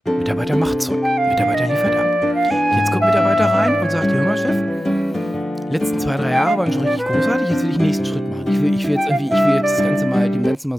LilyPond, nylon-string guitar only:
\new Staff \with { instrumentName = "Nylon-string guitar" } { \time 4/4 \key f \major \tempo 4 = 91 << { <c' d' a'>8. <c' d' a'>8 <c' d' a'>8. <f bes d'>8. <f bes d'>8 <f bes d'>8 <e b d'>16~ | <e b d'>8. <e b d'>8 <e b d'>8. <g cis' e'>8. <g cis' e'>8 <g cis' e'>8 <f a d'>16~ | <f a d'>8. <f a d'>8 <f a d'>8. <f c' d'>8 r16 <f c' d'>8 <f c' d'>8 <g d' e'>16~ | <g d' e'>8. <g d' e'>8 <g d' e'>8. <g d' e'>8. <g d' e'>8 <g d' e'>8 <c' g' a'>16 | } \\ { f4 c4 bes,4 f4 | gis,4 gis,4 a,4 e4 | d4 d4 bes,4 f4 | c4 g4 c4 g4 | } >> }